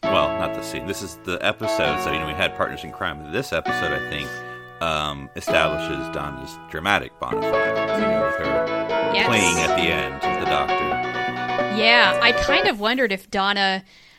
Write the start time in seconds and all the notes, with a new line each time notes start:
0.03 A1 E4 A4 C#5
1.63 E4 A4 C#5
1.84 F#1 F#4 A#4 C#5
3.65 B1 F#4 B4 D5
5.47 E2 E4 G#4 B4
7.31 A1 A4
7.42 E4 A4 C#5
7.53 E4 A4 B4 C#5
7.65 A1
7.76 E4 A4 C#5
7.88 E4 A4 B4
7.98 A2 E4 A4 E5
8.21 C#5
8.44 A1 E4 A4 E5
8.56 B4
8.66 E4 A4 B4
8.89 E4 A4 A#4 B4
8.98 A#4
9.02 A1
9.06 A#4
9.12 F#1 A#4
9.21 F#4 A#4
9.25 A#4 C#5
9.33 F#4 A#4 C#5
9.42 A#4
9.46 F#1
9.56 F#4 A#4 C#5
9.68 F#4 A#4 E5
9.78 F#2 F#4 A#4 C#5
10.23 F#1 F#4 A#4 C#5
10.46 F#4 A#4 C#5
10.68 F#4 A#4 C#5
10.82 A#1
10.91 B1 F#5
11.03 F#4 B4 D5
11.14 F#4 B4 D5
11.28 B1
11.36 F#4 B4 D5
11.48 F#4 B4 D5
11.58 B2 F#4 B4 D5
11.81 D5
11.89 D5
11.96 D5
12.03 B1 F#4 B4 C#5 D5
12.11 D5
12.19 D5
12.25 F#4 B4 D5
12.35 D5
12.48 F#4 B4 C#5 D5
12.63 B1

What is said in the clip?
Well, not the scene. This is the episode. So you know, we had partners in crime. But this episode, I think, um, establishes Donna's dramatic bona fides. You know, with her Yes. playing at the end with the doctor. Yeah, I kind of wondered if Donna